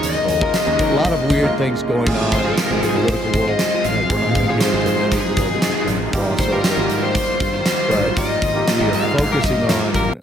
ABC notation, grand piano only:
X:1
M:4/4
L:1/16
Q:1/4=118
K:Fm
V:1 name="Grand piano"
[A,B,DE]2 z [A,B,DF] z [A,B,DE]4 z2 [A,B,DF]3 z2 | [F,A,CFA]2 z [F,A,CFA] z [F,A,CFA]6 z4 z | [F,A,CFA]2 z [F,A,CFA] z [F,A,CFA]6 z4 z | [G,B,EFG]2 z [G,B,EFG] z [G,B,EF_G=G]6 z4 z |
[G,B,EFG]2 z [G,B,EFG] z [G,B,EFG]6 z4 z |]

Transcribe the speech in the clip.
control. A lot of weird things going on in the political world. Uh, we're not going to get into them, even though they do kind of cross over. But we are focusing on